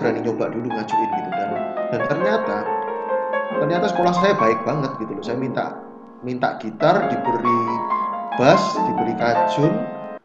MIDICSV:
0, 0, Header, 1, 2, 480
1, 0, Start_track
1, 0, Key_signature, -5, "minor"
1, 0, Tempo, 870827
1, 14, Time_signature, 4, 2, 24, 8
1, 5610, End_track
2, 0, Start_track
2, 0, Title_t, "Upright piano"
2, 0, Program_c, 0, 0
2, 0, Control_c, 0, 64, 127
2, 9, Note_on_c, 0, 41, 60
2, 12, Note_on_c, 0, 51, 61
2, 17, Note_on_c, 0, 57, 59
2, 19, Note_on_c, 0, 66, 68
2, 21, Control_c, 0, 64, 0
2, 113, Control_c, 0, 64, 127
2, 388, Note_on_c, 0, 80, 90
2, 477, Note_off_c, 0, 80, 0
2, 499, Note_on_c, 0, 81, 99
2, 620, Note_on_c, 0, 78, 86
2, 655, Note_off_c, 0, 81, 0
2, 728, Note_on_c, 0, 77, 86
2, 795, Note_off_c, 0, 78, 0
2, 814, Note_on_c, 0, 53, 48
2, 821, Note_on_c, 0, 60, 44
2, 822, Note_off_c, 0, 66, 0
2, 830, Note_on_c, 0, 66, 56
2, 848, Note_off_c, 0, 77, 0
2, 858, Note_on_c, 0, 76, 82
2, 952, Note_off_c, 0, 76, 0
2, 975, Note_on_c, 0, 75, 86
2, 1100, Note_on_c, 0, 73, 83
2, 1132, Note_off_c, 0, 75, 0
2, 1214, Note_on_c, 0, 72, 93
2, 1275, Note_off_c, 0, 73, 0
2, 1330, Note_off_c, 0, 72, 0
2, 1344, Note_on_c, 0, 70, 79
2, 1435, Note_off_c, 0, 70, 0
2, 1465, Note_on_c, 0, 69, 82
2, 1585, Note_on_c, 0, 70, 84
2, 1618, Note_off_c, 0, 69, 0
2, 1701, Note_on_c, 0, 72, 85
2, 1758, Note_off_c, 0, 70, 0
2, 1814, Note_off_c, 0, 72, 0
2, 1835, Note_on_c, 0, 73, 88
2, 1921, Note_off_c, 0, 73, 0
2, 1929, Note_off_c, 0, 53, 0
2, 1929, Note_on_c, 0, 46, 58
2, 1932, Note_off_c, 0, 41, 0
2, 1933, Note_off_c, 0, 51, 0
2, 1936, Note_off_c, 0, 57, 0
2, 1937, Note_on_c, 0, 53, 52
2, 1938, Note_off_c, 0, 60, 0
2, 1942, Note_off_c, 0, 66, 0
2, 1942, Control_c, 0, 64, 0
2, 1947, Note_on_c, 0, 56, 53
2, 1951, Note_on_c, 0, 72, 84
2, 1958, Note_on_c, 0, 61, 65
2, 2040, Control_c, 0, 64, 127
2, 2069, Note_on_c, 0, 77, 82
2, 2100, Note_off_c, 0, 72, 0
2, 2179, Note_on_c, 0, 80, 93
2, 2240, Note_off_c, 0, 77, 0
2, 2293, Note_off_c, 0, 80, 0
2, 2296, Note_on_c, 0, 84, 88
2, 2391, Note_off_c, 0, 84, 0
2, 2417, Note_on_c, 0, 85, 96
2, 2879, Note_off_c, 0, 56, 0
2, 2887, Note_on_c, 0, 56, 44
2, 2896, Note_off_c, 0, 61, 0
2, 2897, Note_on_c, 0, 58, 43
2, 2904, Note_on_c, 0, 61, 48
2, 3353, Note_off_c, 0, 85, 0
2, 3750, Note_on_c, 0, 76, 88
2, 3834, Note_off_c, 0, 46, 0
2, 3838, Note_off_c, 0, 76, 0
2, 3842, Note_on_c, 0, 46, 65
2, 3843, Note_off_c, 0, 53, 0
2, 3850, Note_off_c, 0, 56, 0
2, 3851, Note_on_c, 0, 53, 54
2, 3855, Note_off_c, 0, 58, 0
2, 3858, Note_off_c, 0, 61, 0
2, 3861, Note_on_c, 0, 56, 56
2, 3870, Note_on_c, 0, 77, 86
2, 3871, Note_on_c, 0, 61, 70
2, 3994, Note_on_c, 0, 82, 89
2, 4019, Note_off_c, 0, 77, 0
2, 4105, Note_on_c, 0, 85, 111
2, 4162, Note_off_c, 0, 82, 0
2, 4215, Note_off_c, 0, 85, 0
2, 4229, Note_on_c, 0, 83, 87
2, 4317, Note_off_c, 0, 83, 0
2, 4356, Note_on_c, 0, 84, 95
2, 4480, Note_on_c, 0, 77, 59
2, 4502, Note_off_c, 0, 84, 0
2, 4585, Note_on_c, 0, 80, 93
2, 4645, Note_off_c, 0, 77, 0
2, 4696, Note_off_c, 0, 80, 0
2, 4703, Note_on_c, 0, 84, 97
2, 4794, Note_off_c, 0, 84, 0
2, 4807, Note_off_c, 0, 46, 0
2, 4812, Note_off_c, 0, 53, 0
2, 4815, Note_on_c, 0, 41, 58
2, 4817, Note_off_c, 0, 56, 0
2, 4819, Note_on_c, 0, 51, 54
2, 4820, Control_c, 0, 64, 0
2, 4822, Note_off_c, 0, 61, 0
2, 4823, Note_on_c, 0, 54, 49
2, 4823, Note_on_c, 0, 57, 65
2, 4829, Note_on_c, 0, 81, 80
2, 4914, Control_c, 0, 64, 127
2, 4947, Note_on_c, 0, 78, 88
2, 4979, Note_off_c, 0, 81, 0
2, 5070, Note_on_c, 0, 77, 85
2, 5118, Note_off_c, 0, 78, 0
2, 5152, Note_on_c, 0, 75, 74
2, 5152, Note_on_c, 0, 81, 101
2, 5154, Note_on_c, 0, 72, 77
2, 5178, Note_off_c, 0, 77, 0
2, 5187, Note_on_c, 0, 76, 75
2, 5276, Note_off_c, 0, 76, 0
2, 5299, Note_off_c, 0, 75, 0
2, 5307, Note_on_c, 0, 75, 94
2, 5498, Note_off_c, 0, 75, 0
2, 5610, Note_off_c, 0, 41, 0
2, 5610, Note_off_c, 0, 51, 0
2, 5610, Note_off_c, 0, 54, 0
2, 5610, Note_off_c, 0, 57, 0
2, 5610, Note_off_c, 0, 72, 0
2, 5610, Note_off_c, 0, 81, 0
2, 5610, End_track
0, 0, End_of_file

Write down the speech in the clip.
berani nyoba dulu ngajuin gitu dan dan ternyata ternyata sekolah saya baik banget gitu loh. Saya minta minta gitar, diberi bass, diberi kajun,